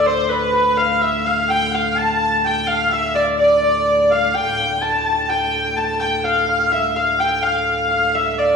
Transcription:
<<
  \new Staff \with { instrumentName = "Hurdy-gurdy" } { \time 3/4 \key d \dorian \tempo 4 = 126 c''8 b'8 b'8 f''8 e''8 f''8 | g''8 f''8 a''4 g''8 f''8 | e''8 d''8 d''4. f''8 | g''4 a''4 g''4 |
a''8 g''8 f''8 f''8 e''8 f''8 | g''8 f''4 f''8 e''8 d''8 | }
  \new Staff \with { instrumentName = "Shawm" } { \time 3/4 \key d \dorian c''8 b'8 b'8 f''8 e''8 f''8 | g''8 f''8 a''8 a''8 g''8 f''8 | e''8 d''8 d''4 r8 f''8 | g''4 a''8 a''8 g''4 |
a''8 g''8 f''8 f''8 e''8 f''8 | g''8 f''4 f''8 e''8 d''8 | }
  \new Staff \with { instrumentName = "Pipe organ" } { \clef bass \time 3/4 \key d \dorian <d, a,>2.~ | <d, a,>2.~ | <d, a,>2. | <d, a,>2.~ |
<d, a,>2.~ | <d, a,>2. | }
>>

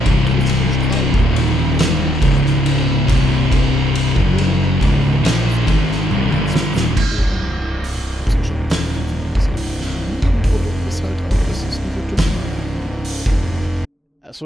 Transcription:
<<
  \new Staff \with { instrumentName = "Distorted electric guitar" } { \clef bass \time 4/4 \key c \minor \tempo 4 = 69 <c, g, c>4~ <c, g, c>16 <ees, bes, ees>4~ <ees, bes, ees>16 <des, aes, des>4 <c, g, c>8~ | <c, g, c>8. <fis, des fis>8. <des, aes, des>8 <bes, f bes>8 <aes, ees aes>8 <c, g,>16 <g, d g>8 <ees, bes,>16 | r1 | r1 | }
  \new Staff \with { instrumentName = "Distorted electric guitar" } { \clef bass \time 4/4 \key c \minor <c, g, c>4~ <c, g, c>16 <ees, bes, ees>4~ <ees, bes, ees>16 <des, aes, des>4 <c, g, c>8~ | <c, g, c>8. <fis, des fis>8. <des, aes, des>8 <bes, f bes>8 <aes, ees aes>8 <c, g,>16 <g, d g>8 <ees, bes,>16 | r1 | r1 | }
  \new Staff \with { instrumentName = "Picked electric bass" } { \clef bass \time 4/4 \key c \minor c,,4~ c,,16 ees,,4~ ees,,16 des,,4 c,,8~ | c,,8. fis,,8. des,,8 bes,,8 aes,,8 c,,16 g,,8 ees,,16 | r16 c,,4~ c,,16 ees,,4~ ees,,16 c,,4 f,,16~ | f,,4 c,,4 des,,4~ des,,16 f,,8. | }
  \new DrumStaff \with { instrumentName = "Drums" } \drummode { \time 4/4 <bd cymr>8 cymr8 cymr16 bd16 cymr8 <cymr sn>8 <bd cymr>16 sn16 cymr8 <bd cymr>8 | <bd cymr>8 cymr16 bd16 cymr8 <bd cymr>8 <cymr sn>8 <bd cymr>16 sn16 tommh16 toml16 sn16 sn16 | <cymc bd>16 bd8. hho8 bd8 <hho sn>8. bd16 hho16 sn8 bd16 | <hho bd>4 <hho bd>4 <hho bd sn>4 hho16 bd8. | }
>>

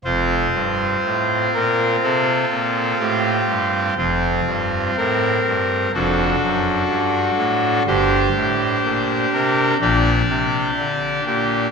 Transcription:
<<
  \new Staff \with { instrumentName = "Pipe organ" } { \time 4/4 \key f \major \tempo 4 = 62 << { c''4. bes'8 a'4 g'4 | f'4 bes'4 a'2 | c''4. bes'8 d''4. g'8 | } \\ { <c' f'>1 | c'2 <d' fis'>2 | <d' g'>2 <d' g'>2 | } >> }
  \new Staff \with { instrumentName = "Pipe organ" } { \clef bass \time 4/4 \key f \major <f,, f,>8 g,8 a,8 bes,8 c8 bes,8 a,8 g,8 | <f,, f,>8 g,8 a,8 g,8 <f,, f,>8 fis,8 g,8 a,8 | <g,, g,>8 a,8 bes,8 c8 <bes,, bes,>8 c8 d8 bes,8 | }
>>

